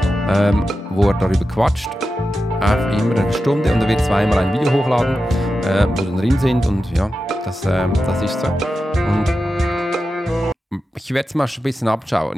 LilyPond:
<<
  \new Staff \with { instrumentName = "Clean electric guitar" } { \time 4/4 \key bes \major \tempo 4 = 91 <bes d' a'>16 r8 <bes d' bes'>16 r8 <bes d' a'>16 <bes d' bes'>16 r8. <bes d' a'>16 <bes d' a'>16 r8 <bes d' a'>16 | <bes d' a'>16 r8 <bes d' a'>16 r8 <bes d' bes'>16 <bes d' a'>16 r8 <bes d' a'>16 r16 <bes d' a'>16 r8 <bes d' a'>16 | <bes d' a'>16 r8 <bes d' bes'>16 r8 <bes d' a'>16 <bes d' bes'>16 r8. <bes d' a'>16 <bes d' a'>16 r8 <bes d' a'>16 | <c' ees' a'>16 r8 <c' ees' a'>16 r8 <c' ees' c''>16 <c' ees' a'>16 r8 <c' ees' a'>16 r16 <c' ees' a'>16 r8 <c' ees' a'>16 | }
  \new Staff \with { instrumentName = "Grand piano" } { \time 4/4 \key bes \major << { r2. f'16 a'16 g'16 a'16~ | a'16 r2. r8. | r2. f'8 g'16 f'16~ | f'16 r2. r8. | } \\ { <f a c' d'>1 | <f a c' des' d'>1 | <f a c' des' d'>1 | <g a c' ees'>1 | } >> }
  \new Staff \with { instrumentName = "Tenor saxophone" } { \clef bass \time 4/4 \key bes \major d'4 r2. | c8 bes,4 d4. d8 c16 bes,16~ | bes,4~ bes,16 r2 r8. | c4 ees8 f8 f4. e8 | }
  \new Staff \with { instrumentName = "Fingered electric bass" } { \clef bass \time 4/4 \key bes \major bes,,8 r16 a,,16 r8 bes,,4~ bes,,16 r8 a,,16 a,,8 | bes,,8 r16 a,,16 r8 bes,,4~ bes,,16 r8. a,,8 | bes,,8 r16 a,,16 r8 bes,,4~ bes,,16 r8. g,,8 | f,,8 r16 f,,16 r8 g,,4~ g,,16 r8. bes,,8 | }
  \new DrumStaff \with { instrumentName = "Drums" } \drummode { \time 4/4 <hh bd>8 hh16 bd16 <hh ss>8 <hh bd>16 ss16 <hh bd>8 <hh bd>16 ss16 <hh ss>8 hh8 | <hh bd>8 hh16 hh16 <hh ss>8 <hh bd>8 <hh bd>8 <hh bd>8 <hh ss>8 hh8 | <hh bd>8 hh16 bd16 <hh ss>8 <hh bd>8 <hh bd>8 <hh bd>8 <hh ss>8 hh8 | <hh bd>8 hh16 hh16 <hh ss>16 hh16 <hh bd>16 ss16 <hh bd>8 <hh bd>16 ss16 <hh ss>8 hho8 | }
>>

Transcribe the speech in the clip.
ähm, wo er darüber quatscht. Äh, immer eine Stunde und er wird zweimal ein Video hochladen, äh, wo dann drin sind und ja, das, äh, das ist so. Und ich werde es mal ein bisschen abschauen.